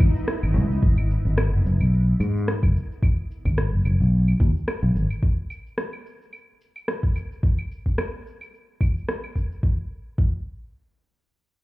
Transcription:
Already playing: B3 D#4 E4
0.00 G#1, kick, claves, shaker
0.16 shaker
0.28 cross-stick, shaker
0.43 G#1, claves
0.54 C#2, high conga, shaker
0.70 C#2, shaker
0.83 G#1, kick, shaker
0.98 claves
1.11 shaker
1.25 G#1, shaker
1.38 cross-stick, claves, shaker
1.53 F#1
1.65 F#1, shaker
1.80 B1, claves, shaker
1.94 shaker
2.20 G#2, claves, shaker
2.37 shaker
2.48 cross-stick, shaker
2.63 F#1, kick, claves
2.76 shaker
2.92 shaker
3.03 kick, claves, shaker
3.31 shaker
3.45 G#1, kick, claves, shaker
3.58 cross-stick, shaker
3.73 F#1
3.85 F#1, claves, shaker
4.00 B1, shaker
4.14 shaker
4.28 claves
4.40 D#2, kick, shaker
4.57 shaker
4.68 cross-stick, claves, shaker
4.83 B1
4.95 G#1, shaker
5.10 claves, shaker
5.23 kick, shaker
5.50 claves, shaker
5.66 shaker
5.78 cross-stick, shaker
5.93 claves
6.06 shaker
6.21 shaker
6.33 claves, shaker
6.61 shaker
6.76 claves, shaker
6.88 cross-stick, shaker
7.03 kick
7.16 claves, shaker
7.32 shaker
7.43 kick, shaker
7.58 claves
7.72 shaker
7.86 kick, shaker
7.98 cross-stick, claves, shaker
8.27 shaker
8.41 claves, shaker
8.54 shaker
8.81 kick, claves, shaker
8.97 shaker
9.09 cross-stick, shaker
9.24 claves
9.36 kick, shaker
9.52 shaker
9.63 kick
10.18 kick

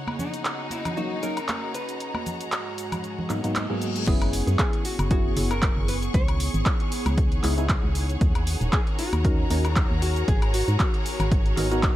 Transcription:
Already playing: C#4 D#4 F#4 C#5 D#5 F#5 A#5 F#6
0.07 G#4, high conga, high woodblock
0.19 D#4, low conga, cabasa
0.34 closed hi-hat, cabasa
0.45 clap, closed hi-hat, cabasa
0.59 A#5
0.70 E4, closed hi-hat, high conga, cabasa
0.85 closed hi-hat, low conga, cabasa, high woodblock
0.97 F#3 A#3 C#4 D#4 F#4, cabasa
1.23 F#3 A#3 C#4 D#4 A#4, closed hi-hat, cabasa
1.37 closed hi-hat, cabasa, high woodblock
1.48 clap, closed hi-hat, high conga, cabasa
1.74 B4, closed hi-hat, cabasa
1.89 closed hi-hat, cabasa
2.00 G#2 G#3, closed hi-hat, cabasa
2.14 high conga, high woodblock
2.26 closed hi-hat, low conga, cabasa
2.41 closed hi-hat, cabasa
2.52 clap, closed hi-hat, cabasa
2.78 closed hi-hat, cabasa
2.92 closed hi-hat, low conga, cabasa, high woodblock
3.04 closed hi-hat, reverse cymbal, cabasa
3.19 low conga
3.30 G#2 F#3 A#3 B3 D#4, clap, closed hi-hat, cabasa
3.44 G#2 F#3 A#3 B3 D#4, closed hi-hat, cabasa
3.55 clap, closed hi-hat, high conga, cabasa
3.70 G#2 F#3 A#3 B3 G#4
3.82 closed hi-hat, cabasa
3.96 closed hi-hat, cabasa
4.07 F#1 B3 C#4 E4 G#4, kick, closed hi-hat, crash, cabasa
4.22 closed hi-hat, high woodblock
4.33 open hi-hat, cabasa
4.47 F#2, closed hi-hat, cabasa
4.59 G#4 C#6, kick, clap, closed hi-hat, cabasa
4.73 closed hi-hat
4.85 F#4, open hi-hat, cabasa
4.99 F#1, closed hi-hat, cabasa, high woodblock
5.11 B3 C#4 E4 F#4 G#4, kick, closed hi-hat, cabasa
5.37 F#1 B3 C#4 E4 G#4, open hi-hat, cabasa
5.51 A#4, closed hi-hat, cabasa, high woodblock
5.62 kick, clap, closed hi-hat, cabasa
5.77 F#1
5.88 B4, open hi-hat, cabasa
6.02 closed hi-hat, cabasa
6.14 C#2 D#4 E4 C#5, kick, closed hi-hat, cabasa
6.28 closed hi-hat, high woodblock
6.40 C#5, open hi-hat, cabasa
6.54 G#1, closed hi-hat, cabasa
6.66 kick, clap, closed hi-hat, cabasa
6.80 closed hi-hat
6.84 F#5
6.92 open hi-hat, cabasa
7.06 C#2, closed hi-hat, cabasa, high woodblock
7.15 B4, kick, closed hi-hat, cabasa
7.32 closed hi-hat
7.43 C#2 B3 D#4 E4 G#4, clap, open hi-hat, cabasa
7.58 B3 D#4 E4 G#4, closed hi-hat, cabasa
7.69 kick, clap, closed hi-hat, cabasa
7.84 C#2
7.95 open hi-hat, cabasa
8.09 closed hi-hat, cabasa
8.21 D#2 C#4 F#4 A#4, kick, closed hi-hat, cabasa
8.35 closed hi-hat, high woodblock
8.47 open hi-hat, cabasa
8.58 D#1 A#5, closed hi-hat, cabasa
8.73 G#4, kick, clap, closed hi-hat, cabasa
8.87 closed hi-hat
8.99 F#4, open hi-hat, cabasa
9.13 D#2, closed hi-hat, cabasa, high woodblock
9.25 C#4 D#4 F#4 A#4, kick, closed hi-hat, cabasa
9.50 D#2 C#4 D#4 F#4 A#4, open hi-hat, cabasa
9.65 E4, closed hi-hat, cabasa, high woodblock
9.76 kick, clap, closed hi-hat, cabasa
9.91 D#2
10.02 F#4, open hi-hat, cabasa
10.16 closed hi-hat, cabasa
10.28 G#1 B3 G#4, kick, closed hi-hat, cabasa
10.42 closed hi-hat, high woodblock
10.54 F#4, open hi-hat, cabasa
10.68 G#2, closed hi-hat, cabasa
10.80 kick, clap, closed hi-hat, cabasa
10.94 closed hi-hat
11.06 open hi-hat, cabasa
11.20 G#1, closed hi-hat, cabasa, high woodblock
11.32 kick, closed hi-hat, cabasa
11.46 closed hi-hat
11.57 G#1 B3 D#4 F#4 A#4, clap, open hi-hat, cabasa
11.71 B3 D#4 F#4 A#4, closed hi-hat, cabasa
11.83 kick, clap, closed hi-hat, cabasa

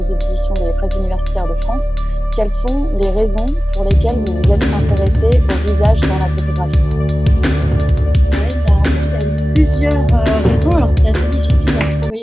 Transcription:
Already playing: D1 D4 G4 C5 D5 F5
0.21 closed hi-hat
0.56 closed hi-hat
0.91 closed hi-hat
1.27 closed hi-hat
1.62 closed hi-hat
1.97 closed hi-hat
2.33 closed hi-hat
2.68 closed hi-hat
3.03 closed hi-hat
3.38 closed hi-hat
3.48 closed hi-hat
3.73 closed hi-hat
3.91 D2 D5, kick, closed hi-hat
4.09 closed hi-hat
4.26 D2, closed hi-hat
4.44 kick, closed hi-hat, mid tom
4.62 snare, closed hi-hat
4.79 closed hi-hat, mid tom
4.89 mid tom
4.97 closed hi-hat
5.06 kick
5.15 closed hi-hat, mid tom
5.32 D2, kick, closed hi-hat
5.50 snare, closed hi-hat
5.68 D2, closed hi-hat
5.85 kick, closed hi-hat, mid tom
6.03 snare, closed hi-hat
6.21 closed hi-hat
6.38 closed hi-hat
6.56 closed hi-hat
6.74 D2, kick, closed hi-hat
6.91 closed hi-hat
7.08 D2, closed hi-hat
7.27 kick, closed hi-hat, mid tom
7.44 snare, closed hi-hat
7.47 closed hi-hat
7.49 closed hi-hat
7.52 closed hi-hat
7.54 closed hi-hat
7.56 closed hi-hat
7.58 closed hi-hat
7.60 closed hi-hat
7.62 closed hi-hat, mid tom
7.72 mid tom
7.80 closed hi-hat
7.89 kick
7.97 closed hi-hat, mid tom
8.15 D2, kick, closed hi-hat
8.33 snare, closed hi-hat
8.50 closed hi-hat
8.68 D2, kick, closed hi-hat, mid tom
8.85 snare, closed hi-hat
9.03 closed hi-hat
9.21 closed hi-hat
9.38 closed hi-hat
9.56 D2, kick, closed hi-hat
9.73 closed hi-hat
9.91 D2, closed hi-hat
10.09 kick, closed hi-hat, mid tom
10.27 snare, closed hi-hat
10.44 closed hi-hat, mid tom
10.54 mid tom
10.62 closed hi-hat
10.71 kick
10.79 closed hi-hat, mid tom
10.97 D2, kick, closed hi-hat
11.15 snare, closed hi-hat
11.32 D2, closed hi-hat
11.50 kick, closed hi-hat, mid tom
11.68 snare, closed hi-hat
11.85 closed hi-hat
12.03 closed hi-hat

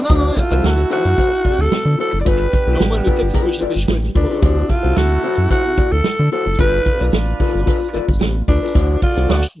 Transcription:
Already playing: D4
0.09 D2 E4 F#4 A4 C5, kick, closed hi-hat
0.24 closed hi-hat
0.36 F4, muted clean electric guitar stroke, kick, closed hi-hat
0.51 C2 E4 F#4 C5, closed hi-hat
0.64 D2 F#4, muted clean electric guitar stroke, snare
0.78 muted clean electric guitar stroke, closed hi-hat
0.90 E4 F#4 C5, closed hi-hat
1.05 F#2, muted clean electric guitar stroke, closed hi-hat
1.18 E4 F#4 C5, kick, closed hi-hat
1.32 muted clean electric guitar stroke, closed hi-hat
1.45 D2 E4 F#4 D5, kick, closed hi-hat
1.58 D2 A4, muted clean electric guitar stroke, closed hi-hat
1.72 muted clean electric guitar stroke, snare
1.85 D3, muted clean electric guitar stroke, closed hi-hat
1.98 E4 F#4 A4 C5, closed hi-hat
2.12 F#1, muted clean electric guitar stroke, closed hi-hat
2.21 D5
2.25 G1 B3 D4 F4 G4 A4 B4, kick, closed hi-hat
2.40 closed hi-hat
2.53 muted clean electric guitar stroke, kick, closed hi-hat
2.67 B1 F4 A4 B4, closed hi-hat
2.79 A1, muted clean electric guitar stroke, snare
2.93 muted clean electric guitar stroke, closed hi-hat
3.06 F4 A4 B4, kick, closed hi-hat
3.21 G1, muted clean electric guitar stroke, closed hi-hat
3.33 F4 A4 B4, kick, closed hi-hat
3.48 muted clean electric guitar stroke, closed hi-hat
3.61 G1 F4 A4 D5, closed hi-hat
3.75 G1, muted clean electric guitar stroke, closed hi-hat
3.88 A1, muted clean electric guitar stroke, snare
4.02 muted clean electric guitar stroke, snare
4.15 D2 D4 F4 A4 B4, kick, closed hi-hat
4.29 F4 A4 B4, closed hi-hat
4.42 D2 D4 E4 F#4 A4 C5, kick, closed hi-hat
4.57 closed hi-hat
4.69 F4, muted clean electric guitar stroke, kick, closed hi-hat
4.83 C2 E4 F#4 C5, closed hi-hat
4.96 D2 F#4, muted clean electric guitar stroke, snare
5.10 muted clean electric guitar stroke, closed hi-hat
5.23 E4 F#4 C5, closed hi-hat
5.37 F#2, muted clean electric guitar stroke, closed hi-hat
5.50 E4 F#4 C5, kick, closed hi-hat
5.65 muted clean electric guitar stroke
5.77 D2 E4 F#4 D5, kick, closed hi-hat
5.92 D2 A4, muted clean electric guitar stroke, closed hi-hat
6.04 muted clean electric guitar stroke, snare
6.19 D3, muted clean electric guitar stroke
6.32 E4 F#4 A4 C5, closed hi-hat
6.46 F#1, muted clean electric guitar stroke, closed hi-hat
6.58 G1 D4 F4 A4 B4, kick, closed hi-hat
6.73 closed hi-hat
6.85 muted clean electric guitar stroke, kick, closed hi-hat
7.00 B1 F4 A4 B4, closed hi-hat
7.13 A1, muted clean electric guitar stroke, snare
7.28 muted clean electric guitar stroke, closed hi-hat
7.40 F4 A4 B4, kick, open hi-hat
7.54 G1, muted clean electric guitar stroke, closed hi-hat
7.66 F4 A4 B4, kick, closed hi-hat
7.81 muted clean electric guitar stroke
7.94 G1 F4 A4 D5, closed hi-hat
8.08 G1, muted clean electric guitar stroke, kick, closed hi-hat
8.21 A1, muted clean electric guitar stroke, snare
8.35 muted clean electric guitar stroke
8.48 D2 D4 F4 A4 B4, kick, closed hi-hat
8.62 F4 A4 B4, closed hi-hat
8.75 D2 E4 F#4 A4 C5 D5, kick, closed hi-hat
9.02 F4, muted clean electric guitar stroke, kick, closed hi-hat
9.16 C2 E4 F#4 C5, closed hi-hat
9.29 D2 F#4, muted clean electric guitar stroke, snare
9.44 muted clean electric guitar stroke, closed hi-hat

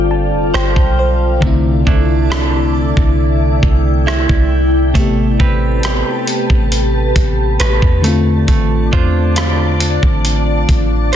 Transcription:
Already playing: G1 D3 G3 C4 D4 F4 A4 C5 D5 F5
0.11 A5
0.32 F1
0.54 G1 C5 G5, cross-stick
0.76 B1, kick
0.99 C5
1.40 C2 C3 D3 A3 E4 D5 A5, kick
1.44 C4 E4
1.86 C2 A3 D4 E4, kick
2.30 D4, cross-stick
2.97 C2, kick
3.19 G5
3.63 C2, kick
4.07 E4, cross-stick
4.29 C2, kick
4.93 A1 C3 A3 G4 B4 A5, kick, closed hi-hat
4.97 B3 G4
5.39 A1 C4 G4 B4, kick
5.83 G4, cross-stick, closed hi-hat
6.27 closed hi-hat
6.50 A1, kick
6.72 closed hi-hat
7.16 A1, kick, closed hi-hat
7.60 A1 B4, cross-stick, closed hi-hat
7.82 E2, kick
8.02 D3 A3 D4 D5 A5, closed hi-hat
8.06 C4 F4
8.48 A1 A3, kick, closed hi-hat
8.92 E2 D4 F4 C5, kick
9.36 F4, cross-stick, closed hi-hat
9.80 closed hi-hat
10.03 A1, kick
10.25 closed hi-hat
10.69 A1, kick, closed hi-hat

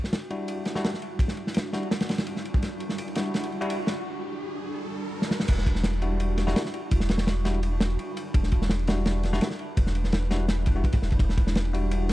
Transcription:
Already playing: E1 G3 D4 E4 F#4, riser
0.04 snare
0.13 snare, ride
0.22 ride
0.30 G3 D4 E4 F#4, ride
0.48 ride
0.65 snare, ride
0.75 G3 D4 E4 F#4, snare
0.84 snare, ride
0.94 snare
1.02 ride
1.19 E1, kick, ride
1.28 snare
1.37 ride
1.47 snare
1.54 snare, ride
1.73 G3 D4 E4 F#4, snare, ride
1.83 ride
1.91 snare, ride
2.00 snare, ride
2.09 snare, ride
2.18 snare, ride
2.27 ride
2.36 snare
2.45 ride
2.54 kick
2.62 E1, snare, ride
2.80 ride
2.89 snare
2.98 ride
3.08 ride
3.15 G3 D4 E4 F#4, snare, ride
3.25 ride
3.34 snare, ride
3.44 ride
3.52 ride
3.61 G3 D4 E4 F#4, ride
3.70 ride
3.87 snare, ride
5.22 snare
5.31 snare
5.40 snare
5.48 E1 G3 D4 E4 F#4, kick, crash, ride
5.58 snare
5.67 kick, ride
5.75 snare
5.84 snare, ride
5.94 ride
6.02 G3 D4 E4 F#4, ride
6.20 ride
6.38 snare, ride
6.47 G3 D4 E4 F#4, snare
6.56 snare, ride
6.65 snare
6.74 ride
6.91 E1, kick, ride
7.00 snare
7.09 snare, ride
7.18 snare, ride
7.27 snare, ride
7.45 G3 D4 E4 F#4, snare, ride
7.54 ride
7.63 ride
7.80 snare, ride
7.90 ride
7.99 ride
8.17 ride
8.34 E1 B4, kick, ride
8.43 snare
8.52 kick, ride
8.62 snare
8.70 snare, ride
8.79 ride
8.87 G3 D4 E4 F#4, snare, ride
9.05 snare, ride
9.23 snare, ride
9.33 G3 D4 E4 F#4, snare
9.41 snare, ride
9.50 snare
9.59 ride
9.77 E1, kick, ride
9.86 snare
9.95 ride
10.04 snare
10.12 snare, ride
10.31 G3 D4 E4 F#4, snare, ride
10.40 ride
10.48 snare, ride
10.66 kick, ride
10.76 G3 D4 E4 F#4
10.84 kick, ride
10.92 kick, ride
11.02 E1, snare
11.10 kick, ride
11.19 E1 F#4, kick, ride
11.29 snare
11.38 kick, ride
11.47 snare
11.55 snare, ride
11.65 ride
11.73 G3 D4 E4 F#4, ride
11.91 ride

